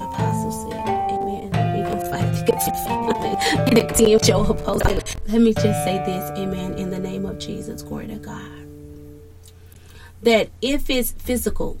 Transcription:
0.00 0.14 C4 medium
0.00 0.20 A#5 medium
0.14 0.19 G3 medium
0.18 0.66 A3 medium
0.18 0.75 A5 medium
0.18 darbuka dum medium
0.18 frame drum medium
0.71 0.86 A3 medium
0.79 0.86 A5 medium
0.85 1.33 G3 medium
0.85 1.34 G5 medium
0.85 darbuka tek medium
0.85 frame drum medium
1.19 darbuka ka soft
1.52 2.21 F3 medium
1.52 darbuka dum medium
1.52 frame drum medium
1.57 2.51 F5 medium
1.85 darbuka tek medium
1.85 frame drum medium
2.20 2.90 F3 medium
2.20 darbuka dum medium
2.20 frame drum medium
2.49 2.55 A5 medium
2.57 2.90 G5 medium
2.87 3.14 A#3 medium
2.87 3.06 A#5 medium
2.87 darbuka tek medium
2.87 frame drum medium
3.07 3.23 A5 medium
3.15 3.21 A3 medium
3.22 3.53 G3 medium
3.22 3.57 G5 medium
3.55 4.86 D3 medium
3.55 4.87 D5 medium
3.55 darbuka dum medium
3.55 frame drum medium
3.89 darbuka tek medium
3.89 frame drum medium
4.22 frame drum medium
4.22 darbuka dum medium
4.90 darbuka tek medium
4.90 frame drum medium
5.25 darbuka ka soft
5.56 9.16 D3 medium
5.56 9.16 D5 medium
5.56 darbuka dum medium
5.56 frame drum medium

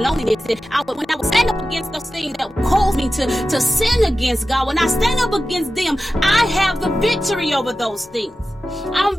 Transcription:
0.00 1.19 F#1 loud
0.00 1.22 E3 medium
0.00 1.23 A3 medium
0.00 1.24 C#4 medium
0.00 1.31 F#4 loud
1.22 2.53 F#1 loud
1.22 2.07 E3 medium
1.22 2.07 A3 medium
1.22 2.08 C#4 medium
1.22 1.31 E4 medium
1.31 2.12 F#4 medium
2.56 3.48 B1 loud
2.56 2.99 D3 medium
2.56 2.99 A3 medium
2.56 3.00 B3 medium
2.56 3.00 F#4 medium
3.25 3.31 C#3 medium
3.25 4.23 A3 medium
3.25 4.24 B3 medium
3.25 4.24 F#4 medium
3.31 4.26 D3 medium
3.47 3.73 B2 loud
3.71 3.91 B1 loud
3.92 5.07 B1 loud
4.80 5.65 D3 medium
4.80 5.65 A3 medium
4.80 5.66 B3 medium
4.80 5.66 F#4 medium
5.05 5.62 A1 medium
5.60 6.13 B1 loud
6.14 8.35 D1 loud
6.14 6.57 D3 medium
6.14 6.57 F#3 medium
6.14 6.58 C#4 medium
6.14 6.58 E4 medium
6.83 7.81 D3 medium
6.83 7.82 F#3 medium
6.83 7.82 C#4 medium
6.83 7.83 E4 medium
8.39 9.08 D1 loud
8.63 8.83 C#4 medium
8.63 8.83 E4 medium
8.84 9.07 D4 medium
8.84 9.07 F#4 medium

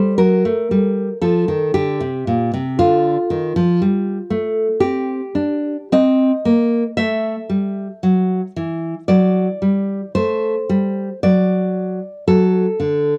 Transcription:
0.00 0.17 G3 medium
0.00 0.16 C5 loud
0.18 0.43 F#3 medium
0.18 1.18 A#4 loud
0.45 0.69 A3 medium
0.71 1.08 G3 medium
1.22 1.47 F3 medium
1.22 1.72 A4 medium
1.48 1.73 D#3 medium
1.74 1.99 D3 medium
1.74 2.75 G4 loud
2.00 2.25 C3 medium
2.27 2.52 A#2 medium
2.54 2.78 C3 medium
2.79 3.16 D3 medium
2.79 4.77 F4 loud
3.30 3.55 D#3 medium
3.56 3.80 F3 medium
3.82 4.17 G3 medium
4.30 4.67 A3 medium
4.80 5.20 C4 medium
4.80 5.88 G4 loud
5.35 5.76 D4 medium
5.92 6.31 C4 medium
5.92 6.94 D#5 loud
6.45 6.83 A#3 medium
6.97 7.35 A3 medium
6.97 9.02 E5 loud
7.50 7.87 G3 medium
8.03 8.40 F#3 medium
8.56 8.94 E3 medium
9.08 9.47 F#3 medium
9.08 10.11 D5 loud
9.62 10.00 G3 medium
10.15 10.54 A3 medium
10.15 11.19 C5 loud
10.69 11.08 G3 medium
11.23 11.99 F#3 medium
11.23 12.24 D5 loud
12.28 12.65 F#3 medium
12.28 13.18 A4 loud
12.80 13.18 D3 medium

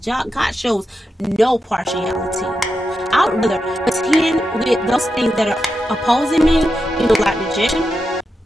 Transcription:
1.87 2.41 F#4 medium
1.87 2.41 C#5 medium
1.87 2.41 F5 medium
1.87 2.41 G#5 medium
1.87 2.41 A#5 medium
2.44 3.36 F#4 medium
2.44 3.36 C#5 medium
2.44 3.36 F5 medium
2.44 3.36 G#5 medium
2.44 3.36 A#5 medium
2.62 finger snap medium
3.38 3.92 F#4 medium
3.38 3.92 C#5 medium
3.38 3.92 F5 medium
3.38 3.92 G#5 medium
3.38 3.92 A#5 medium
3.95 4.87 F#4 medium
3.95 4.87 C#5 medium
3.95 4.87 F5 medium
3.95 4.87 G#5 medium
3.95 4.87 A#5 medium
4.13 finger snap medium
4.89 5.43 B4 medium
4.89 5.43 D#5 medium
4.89 5.43 G#5 medium
5.45 6.38 B4 medium
5.45 6.38 D#5 medium
5.45 6.38 G#5 medium
5.64 finger snap medium
6.40 6.94 E4 medium
6.40 6.94 B4 medium
6.40 6.94 C#5 medium
6.40 6.94 F#5 medium
6.40 6.94 G#5 medium
6.96 7.89 E4 medium
6.96 7.89 B4 medium
6.96 7.89 C#5 medium
6.96 7.89 F#5 medium
6.96 7.89 G#5 medium
7.15 finger snap medium
7.91 8.21 F#4 medium
7.91 8.21 C#5 medium
7.91 8.21 F5 medium
7.91 8.21 G#5 medium
7.91 8.21 A#5 medium

